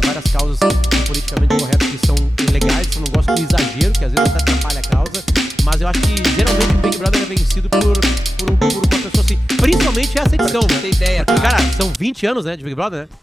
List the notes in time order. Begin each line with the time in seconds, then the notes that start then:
0.03 snare
0.26 D#1, open hi-hat
0.39 closed hi-hat
0.62 G3 D#4 F4 D5, closed hi-hat
0.70 A#1, kick, open hi-hat
0.84 closed hi-hat
0.92 snare
1.06 D#1, closed hi-hat
1.14 open hi-hat
1.28 closed hi-hat
1.37 A#1, kick
1.50 D3 A#3 C4 A4, cross-stick
1.59 open hi-hat
1.73 A#1, kick, cross-stick, closed hi-hat
1.81 snare
2.03 A#1, open hi-hat
2.17 closed hi-hat
2.39 snare, closed hi-hat
2.48 F1, kick, open hi-hat
2.61 D3 A#3 C4 A4, closed hi-hat
2.70 snare
2.84 F#1, closed hi-hat
2.92 open hi-hat
3.06 closed hi-hat
3.14 F#1, kick
3.28 A#3 F#4 G#4 F5, cross-stick
3.37 open hi-hat
3.50 F#1, closed hi-hat
3.59 snare
3.81 F#1, open hi-hat
3.95 closed hi-hat
4.17 A#3 F#4 G#4 F5, closed hi-hat
4.25 C#2, kick, open hi-hat
4.39 closed hi-hat
4.48 snare
4.61 F#1, closed hi-hat
4.70 open hi-hat
4.84 closed hi-hat
4.92 F1, kick
5.06 cross-stick, closed hi-hat
5.14 open hi-hat
5.28 F1, kick, cross-stick, closed hi-hat
5.37 snare
5.50 closed hi-hat
5.59 F1, open hi-hat
5.72 closed hi-hat
5.81 swell
5.95 snare, closed hi-hat
6.03 C2, kick, open hi-hat
6.17 closed hi-hat
6.26 snare
6.39 F1, kick, closed hi-hat
6.48 G3 D#4 F4 D5, clap, open hi-hat
6.61 clap, closed hi-hat
6.70 D#1, kick
6.84 G3 D#4 F4 D5, cross-stick
6.92 open hi-hat
7.06 D#1, closed hi-hat
7.14 snare
7.36 D#1, open hi-hat
7.50 closed hi-hat
7.72 G3 D#4 F4 D5, closed hi-hat
7.81 A#1, kick, open hi-hat
7.95 closed hi-hat
8.03 snare
8.17 D#1, closed hi-hat
8.26 open hi-hat
8.39 closed hi-hat
8.48 A#1, kick
8.62 D3 A#3 C4 A4, cross-stick
8.70 open hi-hat
8.84 A#1, kick, cross-stick, closed hi-hat
8.92 snare
9.14 A#1, open hi-hat
9.28 closed hi-hat
9.50 snare, closed hi-hat
9.59 F1, kick, open hi-hat
9.72 D3 A#3 C4 A4, closed hi-hat
9.81 snare
9.95 F#1, closed hi-hat
10.03 open hi-hat
10.17 closed hi-hat
10.26 F#1, kick
10.39 A#3 F#4 G#4 F5, cross-stick
10.48 open hi-hat
10.61 F#1, closed hi-hat
10.70 snare
10.92 F#1, open hi-hat
11.06 closed hi-hat
11.28 A#3 F#4 G#4 F5, closed hi-hat
11.37 C#2, kick, open hi-hat
11.50 closed hi-hat
11.59 snare
11.72 F#1, closed hi-hat
11.81 open hi-hat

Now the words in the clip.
várias causas no politicamente correto que são legais, eu só não gosto do exagero, que às vezes até atrapalha a causa, mas eu acho que geralmente o Big Brother é vencido por, por, por uma pessoa assim, principalmente essa Pra edição, te né? ter ideia, Porque, tá? cara, são 20 anos, né, de Big Brother, né?